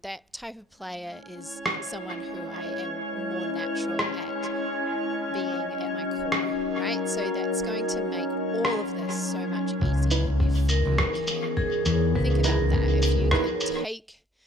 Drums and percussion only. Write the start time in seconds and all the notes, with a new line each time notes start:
1.66 cross-stick
3.99 cross-stick
6.32 cross-stick
8.65 cross-stick
9.82 kick
10.11 shaker
10.40 kick
10.69 shaker
10.98 kick, cross-stick
11.27 shaker
11.57 kick
11.86 shaker
12.15 kick
12.44 shaker
12.74 kick
13.02 shaker
13.31 kick, cross-stick
13.61 shaker